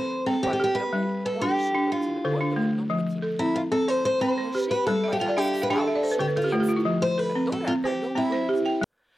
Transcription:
Already playing: steel-string acoustic guitar C5, balafon C5
0.26 balafon C4 G5, steel-string acoustic guitar A4
0.43 steel-string acoustic guitar G4, balafon C5
0.53 steel-string acoustic guitar G4
0.60 balafon G4
0.64 steel-string acoustic guitar G4
0.75 steel-string acoustic guitar B4
0.93 balafon G3
1.25 steel-string acoustic guitar A4, balafon B4
1.41 balafon D4, steel-string acoustic guitar G4
1.75 balafon D4
1.92 balafon D4, steel-string acoustic guitar F4
2.25 balafon D3 A4
2.41 balafon D4
2.56 balafon A3
2.90 balafon F3
3.22 balafon A4
3.39 balafon C4, steel-string acoustic guitar E4
3.56 steel-string acoustic guitar F4
3.72 balafon C4, steel-string acoustic guitar A4
3.88 balafon C5, steel-string acoustic guitar C5
4.05 steel-string acoustic guitar C5
4.21 balafon C4 G5, steel-string acoustic guitar C5
4.38 balafon C5
4.55 balafon G4
4.59 steel-string acoustic guitar B4
4.71 steel-string acoustic guitar B4
4.87 balafon G3, steel-string acoustic guitar A4
5.04 balafon E5
5.12 steel-string acoustic guitar G4, balafon F5
5.20 steel-string acoustic guitar F4, balafon G5
5.29 balafon D5
5.37 balafon D4 E5, steel-string acoustic guitar G4
5.44 balafon F5
5.54 balafon G5
5.62 steel-string acoustic guitar B4, balafon F5
5.70 balafon D4 G5, steel-string acoustic guitar A4
5.78 balafon F5
5.88 balafon E5
5.95 balafon D5
6.03 balafon C5
6.12 balafon B4
6.19 balafon D3 A4, steel-string acoustic guitar G4
6.28 balafon B4
6.36 steel-string acoustic guitar F4, balafon A4
6.44 balafon G4
6.52 balafon A3 F4
6.60 balafon G4
6.69 balafon F4
6.77 balafon E4
6.85 balafon F3
7.02 steel-string acoustic guitar C5
7.18 balafon A4, steel-string acoustic guitar B4
7.35 balafon C4
7.52 steel-string acoustic guitar A4
7.67 balafon C4, steel-string acoustic guitar F4
7.84 steel-string acoustic guitar G4, balafon C5
8.15 balafon C4 G5, steel-string acoustic guitar E4
8.32 balafon C5
8.49 balafon G4
8.66 balafon G5

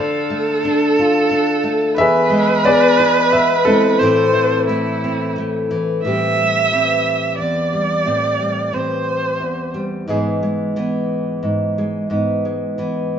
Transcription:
Already playing: nylon-string guitar D3, upright piano A4 D5 F5, viola A4
0.30 nylon-string guitar A3
0.65 nylon-string guitar D4
0.99 nylon-string guitar F4
1.31 nylon-string guitar D4
1.64 nylon-string guitar A3
1.96 nylon-string guitar E2, viola B4, upright piano E5
2.01 upright piano G#4 B4
2.30 nylon-string guitar G#3
2.64 nylon-string guitar B3, upright piano G#4 B4 D5
2.99 nylon-string guitar E4
3.33 nylon-string guitar B3, upright piano E5
3.65 nylon-string guitar G#3, upright piano C4 E4 A4
3.99 nylon-string guitar A2 E3 A3 C4, viola C5
4.03 nylon-string guitar E4
4.34 nylon-string guitar E3
4.67 nylon-string guitar A3, viola E4
5.04 nylon-string guitar C4
5.38 nylon-string guitar A3
5.71 nylon-string guitar E3
6.03 nylon-string guitar A2 E3 G3 C4 G4, viola E5
6.39 nylon-string guitar G3
6.72 nylon-string guitar E3 C4
7.38 nylon-string guitar E2, viola D5
7.73 nylon-string guitar G3
8.05 nylon-string guitar A2 C4
8.40 nylon-string guitar G3
8.72 nylon-string guitar E3 C4, viola C5
9.40 nylon-string guitar E2
9.74 nylon-string guitar G3
10.08 nylon-string guitar G#2 E3 G#3 B3 G#4
10.43 nylon-string guitar G#3
10.76 nylon-string guitar E3 B3
11.43 nylon-string guitar G#2
11.78 nylon-string guitar G#3
12.10 nylon-string guitar G#2 B3
12.45 nylon-string guitar G#3
12.78 nylon-string guitar E3 B3

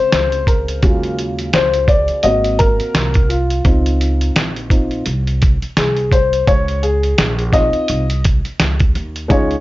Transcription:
Already playing: upright piano C#3 G#3 C4 C5
0.12 upright bass C#2, snare, closed hi-hat
0.32 closed hi-hat
0.47 upright piano A#4, kick, closed hi-hat
0.68 closed hi-hat
0.82 upright bass D#2, upright piano C#3 F#3 G#3 F4, kick, closed hi-hat
1.03 closed hi-hat
1.19 closed hi-hat
1.39 closed hi-hat
1.53 upright bass C#2, upright piano C5, snare, closed hi-hat
1.74 closed hi-hat
1.88 upright piano D5, kick, closed hi-hat
2.08 muted upright bass stroke, closed hi-hat
2.23 upright bass G#1, upright piano A#3 C4 F#4 D#5, closed hi-hat
2.44 closed hi-hat
2.59 upright piano A#4, kick, closed hi-hat
2.80 muted upright bass stroke, closed hi-hat
2.94 upright bass C2, snare, closed hi-hat
3.14 kick, closed hi-hat
3.29 upright piano F4, closed hi-hat
3.50 closed hi-hat
3.65 upright bass C#2, upright piano C4 D#4 F4, kick, closed hi-hat
3.86 closed hi-hat
4.01 closed hi-hat
4.21 closed hi-hat
4.36 upright bass A#1, snare, closed hi-hat
4.56 closed hi-hat
4.70 upright piano C4 D#4 F4, kick, closed hi-hat
4.91 closed hi-hat
5.06 upright bass C2, closed hi-hat
5.27 closed hi-hat
5.42 kick, closed hi-hat
5.62 muted upright bass stroke, closed hi-hat
5.77 upright bass C2, upright piano G#4, snare, closed hi-hat
5.97 closed hi-hat
6.12 upright piano C5, kick, closed hi-hat
6.33 closed hi-hat
6.47 upright bass C#2, upright piano C#5, kick, closed hi-hat
6.68 closed hi-hat
6.83 upright piano G#4, closed hi-hat
7.03 closed hi-hat
7.18 upright bass A#1, snare, closed hi-hat
7.39 closed hi-hat
7.53 upright piano C4 D#4 F4 D#5, kick, snare, closed hi-hat
7.73 muted upright bass stroke, closed hi-hat
7.88 upright bass C2, closed hi-hat
8.10 closed hi-hat
8.24 kick, closed hi-hat
8.45 muted upright bass stroke, closed hi-hat
8.60 upright bass C#2, snare, closed hi-hat
8.80 kick, closed hi-hat
8.95 upright bass D#2, closed hi-hat
9.16 closed hi-hat
9.28 upright bass C#2, upright piano G#3 C#4 D#4 F4 C#5, kick, closed hi-hat
9.51 closed hi-hat

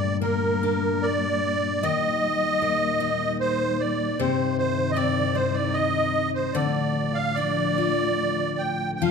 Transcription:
Already playing: steel-string acoustic guitar G2 D3 D4 A4, string section A#2 G3 A#3, accordion D5
0.21 steel-string acoustic guitar A#3, accordion A#4
0.63 steel-string acoustic guitar D4
1.03 accordion D5
1.82 string section D#2, steel-string acoustic guitar D#3, accordion D#5
2.62 steel-string acoustic guitar A#3
3.00 steel-string acoustic guitar D#4
3.40 accordion C5
3.80 accordion D5
4.19 string section C2 G2 D#3, steel-string acoustic guitar C3, accordion C5
4.58 accordion C5
4.91 accordion D5 D#5
4.96 steel-string acoustic guitar C4
5.35 steel-string acoustic guitar D#4, accordion C5
5.54 accordion D5
5.73 accordion D#5
6.35 accordion C5
6.53 string section D2 A2 F3, steel-string acoustic guitar D3, accordion D5
7.14 accordion F5
7.34 steel-string acoustic guitar D4, accordion D5
7.78 steel-string acoustic guitar F4
8.58 accordion G5
8.96 accordion G5
9.01 string section F2 C3 A3, steel-string acoustic guitar F3, accordion F5

